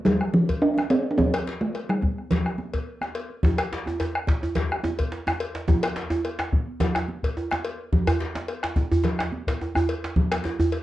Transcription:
0.05 0.35 G3 medium
0.05 bombo rim soft
0.05 cowbell soft
0.05 djembe slap medium
0.05 low conga medium
0.05 djembe bass medium
0.21 bombo rim medium
0.21 djembe tone medium
0.34 0.63 F3 medium
0.34 high conga medium
0.49 bombo low medium
0.49 cowbell soft
0.49 high conga soft
0.62 0.90 D4 medium
0.77 bombo rim medium
0.77 djembe slap medium
0.77 high conga medium
0.90 1.10 C4 medium
0.90 cowbell soft
1.11 1.19 D4 medium
1.18 1.60 C4 medium
1.18 bombo low medium
1.18 high conga medium
1.18 low conga medium
1.18 djembe bass medium
1.34 bombo rim medium
1.34 cowbell medium
1.34 djembe slap soft
1.34 djembe tone medium
1.47 djembe slap medium
1.61 1.74 A3 medium
1.61 bombo rim soft
1.61 djembe slap soft
1.61 high conga medium
1.75 bombo rim soft
1.75 cowbell soft
1.75 high conga soft
1.89 2.33 G3 medium
1.89 bombo rim medium
2.02 bombo rim soft
2.02 bombo low medium
2.02 high conga medium
2.18 bombo rim soft
2.31 3.15 F3 medium
2.31 cowbell soft
2.31 djembe slap medium
2.31 high conga soft
2.31 low conga medium
2.31 djembe bass medium
2.46 bombo rim medium
2.46 high conga soft
2.46 djembe tone medium
2.58 bombo rim soft
2.58 high conga medium
2.74 bombo low medium
2.74 cowbell soft
2.87 high conga soft
3.01 bombo rim medium
3.01 djembe slap medium
3.01 high conga medium
3.15 cowbell soft
3.30 high conga soft
3.43 bombo low loud
3.43 high conga medium
3.43 djembe tone loud
3.43 low conga medium
3.43 djembe bass medium
3.58 bombo rim medium
3.58 cowbell medium
3.58 djembe tone medium
3.71 djembe slap medium
3.71 high conga soft
3.86 bombo rim soft
3.86 djembe slap soft
3.86 high conga medium
3.86 djembe tone medium
4.00 bombo rim soft
4.00 cowbell soft
4.00 djembe tone loud
4.15 bombo rim medium
4.27 bombo low loud
4.27 djembe slap soft
4.27 djembe slap medium
4.27 high conga medium
4.43 djembe tone medium
4.55 bombo rim soft
4.55 cowbell soft
4.55 djembe slap medium
4.55 low conga medium
4.55 djembe bass medium
4.71 bombo rim medium
4.71 djembe tone medium
4.83 high conga medium
4.83 djembe tone loud
4.99 bombo low medium
4.99 cowbell medium
4.99 high conga soft
5.12 djembe slap medium
5.27 bombo rim medium
5.27 djembe slap medium
5.27 high conga medium
5.27 djembe tone loud
5.40 cowbell medium
5.55 djembe slap medium
5.68 bombo low loud
5.68 high conga medium
5.68 djembe tone loud
5.68 low conga medium
5.68 djembe bass medium
5.83 bombo rim medium
5.83 cowbell medium
5.83 djembe tone medium
5.96 djembe slap medium
5.96 high conga soft
6.10 bombo rim soft
6.10 djembe slap soft
6.10 djembe tone loud
6.10 high conga medium
6.25 bombo rim soft
6.25 cowbell soft
6.39 bombo rim medium
6.39 djembe slap medium
6.52 bombo low loud
6.52 djembe slap soft
6.52 high conga medium
6.80 bombo rim soft
6.80 cowbell soft
6.80 djembe slap medium
6.80 djembe tone medium
6.80 low conga medium
6.80 djembe bass medium
6.95 bombo rim medium
6.95 djembe slap medium
6.95 djembe tone medium
7.08 high conga medium
7.23 bombo low medium
7.23 cowbell soft
7.23 high conga soft
7.37 djembe tone medium
7.51 bombo rim medium
7.51 djembe slap medium
7.51 high conga medium
7.64 cowbell medium
7.92 bombo low medium
7.92 high conga medium
7.92 djembe bass medium
7.92 low conga medium
8.07 bombo rim medium
8.07 cowbell medium
8.07 djembe tone medium
8.07 djembe bass loud
8.20 djembe slap medium
8.20 high conga soft
8.35 bombo rim soft
8.35 djembe slap soft
8.35 djembe slap medium
8.35 high conga medium
8.48 bombo rim soft
8.48 cowbell soft
8.63 bombo rim medium
8.63 djembe slap medium
8.76 bombo low loud
8.76 djembe slap soft
8.76 high conga medium
8.76 djembe tone medium
8.92 djembe bass loud
9.04 bombo rim soft
9.04 cowbell soft
9.04 djembe slap medium
9.04 djembe bass medium
9.04 low conga medium
9.19 bombo rim medium
9.19 djembe slap medium
9.19 djembe tone medium
9.32 high conga medium
9.47 bombo low medium
9.47 cowbell soft
9.47 djembe slap medium
9.47 high conga soft
9.62 djembe tone medium
9.75 bombo rim medium
9.75 djembe slap medium
9.75 high conga medium
9.75 djembe bass loud
9.89 cowbell medium
10.04 djembe slap medium
10.16 bombo low loud
10.16 djembe slap soft
10.16 high conga medium
10.16 low conga medium
10.16 djembe bass medium
10.32 bombo rim medium
10.32 cowbell medium
10.32 djembe slap medium
10.32 djembe tone medium
10.44 djembe slap medium
10.44 djembe tone medium
10.59 high conga medium
10.59 djembe bass loud
10.72 cowbell medium
10.72 djembe slap soft
10.72 high conga soft

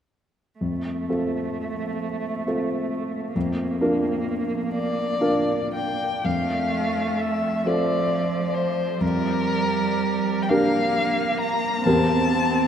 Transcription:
0.60 1.08 F2 soft
0.60 3.31 A3 soft
1.09 2.43 C4 soft
1.09 2.43 F4 soft
1.09 2.43 A4 soft
2.47 3.31 C4 soft
2.47 3.31 F4 soft
2.47 3.32 A4 soft
3.34 3.79 F2 soft
3.34 5.99 A#3 soft
3.81 5.18 D4 soft
3.81 5.18 F4 soft
3.81 5.19 A#4 soft
4.73 5.70 D5 medium
5.21 6.21 D4 soft
5.21 6.21 F4 soft
5.21 6.21 A#4 soft
5.75 6.26 G5 medium
6.23 7.62 F2 soft
6.23 7.67 A3 soft
6.23 7.22 F5 soft
7.20 7.68 E5 soft
7.66 9.01 F3 soft
7.66 8.98 C4 soft
7.66 8.98 F4 soft
7.66 8.98 A4 soft
7.66 8.56 D5 medium
8.54 9.03 C5 medium
9.01 10.45 F2 soft
9.01 10.52 G3 soft
9.01 10.44 A#4 medium
10.42 10.50 G5 soft
10.49 11.84 A#3 soft
10.49 11.81 D4 soft
10.49 11.81 G4 soft
10.49 11.81 A#4 soft
10.49 11.39 F5 medium
11.40 11.85 A#5 medium
11.84 12.67 E2 soft
11.84 12.67 C4 soft
11.84 12.67 G4 soft
11.84 12.67 A#4 soft
11.84 12.67 A5 medium

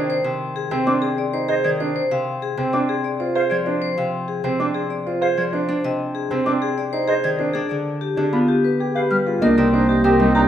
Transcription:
0.00 0.23 C3 medium
0.00 1.63 D#3 medium
0.00 0.85 C4 medium
0.00 0.14 D4 medium
0.10 0.29 C5 medium
0.24 0.70 C3 medium
0.56 0.76 G#4 medium
0.71 1.97 C3 medium
0.71 0.91 C4 medium
0.71 0.91 C5 medium
0.87 2.72 C4 medium
0.87 1.07 D4 medium
0.87 0.93 D6 medium
1.02 1.22 G#4 medium
1.18 1.38 D5 medium
1.33 1.54 D#4 medium
1.33 1.54 C5 medium
1.49 1.69 G#4 medium
1.49 1.69 C5 medium
1.49 1.55 D#5 medium
1.64 1.97 D#3 medium
1.64 1.85 D5 medium
1.64 1.70 G#6 medium
1.80 2.00 D4 medium
1.80 1.95 C5 medium
1.96 2.16 C5 medium
2.11 2.56 C3 medium
2.11 2.31 F5 medium
2.42 2.62 G#4 medium
2.57 3.96 C3 medium
2.57 2.78 C4 medium
2.57 2.78 C5 medium
2.73 4.59 C4 medium
2.73 2.94 D4 medium
2.73 2.79 D6 medium
2.89 3.09 G#4 medium
3.04 3.25 D5 medium
3.20 3.40 F4 medium
3.20 3.40 C5 medium
3.35 3.56 G#4 medium
3.35 3.56 C5 medium
3.35 3.42 F5 medium
3.50 5.36 F3 soft
3.50 3.71 D5 medium
3.50 3.57 G#6 medium
3.66 3.87 D4 medium
3.66 3.80 C5 medium
3.82 4.02 C5 medium
3.98 4.43 C3 medium
3.98 4.18 F5 medium
4.28 4.49 G#4 medium
4.44 5.70 C3 medium
4.44 4.64 C4 medium
4.44 4.65 C5 medium
4.60 6.45 C4 medium
4.60 4.80 D4 medium
4.60 4.66 D6 medium
4.74 4.95 G#4 medium
4.90 5.11 D5 medium
5.06 5.27 F4 soft
5.06 5.27 C5 medium
5.22 5.42 G#4 medium
5.22 5.42 C5 medium
5.22 5.28 F5 medium
5.37 5.70 F3 soft
5.37 5.58 D5 soft
5.37 5.43 G#6 soft
5.53 5.73 D4 medium
5.53 5.68 C5 medium
5.69 7.53 D4 medium
5.69 5.89 C5 medium
5.84 6.30 C3 medium
5.84 6.04 D#5 medium
6.15 6.35 G#4 medium
6.31 7.56 C3 medium
6.31 6.51 C4 medium
6.31 6.51 C5 medium
6.46 7.56 C4 medium
6.46 6.67 D4 medium
6.46 6.52 D6 medium
6.62 6.82 G#4 medium
6.78 6.98 D5 medium
6.93 7.13 D#4 medium
6.93 7.13 C5 medium
7.08 7.28 G#4 medium
7.08 7.29 C5 medium
7.08 7.14 D#5 medium
7.24 7.56 D#3 medium
7.24 7.44 D5 medium
7.24 7.30 G#6 medium
7.39 7.60 D4 medium
7.39 7.60 C5 medium
7.54 10.47 D4 medium
7.54 7.75 G#4 medium
7.69 8.16 D3 soft
7.69 7.90 D5 soft
8.01 8.22 G4 medium
8.16 9.43 D3 medium
8.16 8.37 D4 soft
8.16 8.37 G#4 soft
8.33 9.43 B3 medium
8.33 8.53 F4 medium
8.33 8.39 B5 soft
8.48 8.69 G4 medium
8.64 8.84 B4 soft
8.80 9.00 G4 soft
8.80 9.00 G#4 soft
8.95 9.15 G4 medium
8.95 9.15 B4 medium
8.95 9.01 F5 medium
9.10 10.18 G3 soft
9.10 9.31 B4 soft
9.10 9.17 F6 soft
9.26 9.46 F4 soft
9.26 9.47 G#4 soft
9.41 10.47 C2 medium
9.41 10.47 A#3 medium
9.41 9.62 D4 medium
9.41 9.53 D#4 soft
9.41 9.62 A#4 medium
9.41 9.47 D#5 medium
9.58 10.03 C3 medium
9.58 9.68 D#4 soft
9.58 9.78 D5 medium
9.73 9.93 D4 medium
9.73 9.84 D#4 soft
9.73 9.93 C5 medium
9.89 9.99 D#4 soft
9.89 10.09 G4 medium
10.04 10.47 C3 medium
10.04 10.15 D#4 soft
10.04 10.24 G4 medium
10.04 10.24 A#4 medium
10.19 10.47 G3 medium
10.19 10.40 C4 medium
10.19 10.30 D#4 medium
10.19 10.40 D#5 medium
10.35 10.47 D4 medium
10.35 10.46 D#4 medium
10.35 10.47 G4 medium
10.35 10.41 A#5 medium

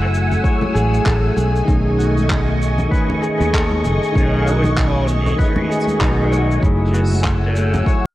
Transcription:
0.00 0.38 F#1 medium
0.00 0.40 F#3 medium
0.00 0.41 A3 medium
0.00 6.58 A3 medium
0.00 0.42 E4 medium
0.00 1.73 E4 medium
0.00 1.95 F#4 medium
0.00 0.74 G#4 medium
0.00 1.33 F#5 medium
0.00 1.38 G#5 medium
0.00 6.59 G#5 medium
0.00 1.33 E6 medium
0.14 shaker medium
0.31 low conga medium
0.31 shaker medium
0.42 1.34 F#3 medium
0.42 1.35 A3 medium
0.42 2.35 C#5 loud
0.42 kick loud
0.42 shaker soft
0.46 1.36 E4 medium
0.46 1.37 G#4 medium
0.61 high conga medium
0.61 low conga medium
0.74 0.99 A1 medium
0.74 1.11 G#4 loud
0.74 shaker medium
0.94 shaker medium
1.05 1.30 A1 medium
1.05 1.42 A4 loud
1.05 kick loud
1.05 clap medium
1.05 shaker medium
1.36 1.61 B1 medium
1.36 3.21 G#4 medium
1.36 6.58 D#5 medium
1.36 6.58 C#6 medium
1.36 high conga medium
1.36 shaker medium
1.56 shaker medium
1.65 2.86 B1 medium
1.65 2.87 D#3 medium
1.65 2.88 A3 medium
1.65 4.15 D#4 medium
1.65 kick loud
1.65 shaker soft
1.69 2.89 C#4 medium
1.69 2.90 G#4 medium
1.98 4.42 F#4 medium
1.98 shaker medium
2.17 high conga medium
2.17 shaker medium
2.30 kick loud
2.30 clap loud
2.30 shaker soft
2.62 shaker medium
2.78 low conga medium
2.78 shaker medium
2.88 4.11 D#3 medium
2.88 4.11 A3 medium
2.88 4.12 C#4 medium
2.88 4.96 B4 loud
2.88 kick loud
2.93 4.14 G#5 medium
2.93 shaker soft
3.10 low conga medium
3.22 3.59 G#4 loud
3.22 shaker medium
3.40 3.86 D#2 medium
3.40 shaker medium
3.53 3.90 A4 loud
3.53 kick loud
3.53 clap loud
3.53 shaker medium
3.71 high conga medium
3.84 3.97 F#1 medium
3.84 5.69 G#4 medium
3.84 shaker medium
4.03 shaker medium
4.12 5.33 B1 medium
4.12 5.34 D#3 medium
4.12 5.35 A3 medium
4.12 6.00 D#4 medium
4.12 kick medium
4.16 5.36 C#4 medium
4.16 5.37 G#5 loud
4.16 shaker soft
4.46 6.90 F#4 medium
4.46 shaker medium
4.64 high conga medium
4.64 low conga medium
4.64 shaker medium
4.77 kick loud
4.77 clap loud
4.77 shaker medium
5.08 shaker medium
5.26 low conga medium
5.26 shaker medium
5.36 6.58 D#3 medium
5.36 6.59 A3 medium
5.36 7.43 B4 loud
5.36 kick loud
5.36 swell medium
5.36 shaker soft
5.41 6.61 C#4 medium
5.41 6.61 G#4 medium
5.56 high conga medium
5.56 low conga medium
5.69 7.96 G#4 medium
5.69 shaker medium
5.87 high conga medium
5.87 shaker medium
6.00 6.57 B1 medium
6.00 6.68 D#4 loud
6.00 kick loud
6.00 clap loud
6.00 shaker medium
6.31 7.86 C#5 medium
6.31 high conga medium
6.31 shaker medium
6.51 shaker medium
6.59 7.81 F#1 loud
6.59 7.81 F#3 medium
6.59 7.83 A3 medium
6.59 8.06 A3 medium
6.59 8.06 E4 medium
6.59 8.06 F#5 medium
6.59 8.06 G#5 medium
6.59 8.06 E6 medium
6.59 kick loud
6.64 7.84 E4 medium
6.64 7.85 G#4 medium
6.64 shaker soft
6.93 8.06 F#4 medium
6.93 shaker loud
7.11 high conga medium
7.11 shaker medium
7.24 kick loud
7.24 clap loud
7.24 shaker medium
7.56 shaker medium
7.74 low conga medium
7.74 shaker medium
7.82 8.06 F#3 medium
7.82 8.06 A3 medium
7.82 8.06 C#5 loud
7.82 kick loud
7.87 8.06 E4 medium
7.87 8.06 G#5 medium
7.87 shaker soft

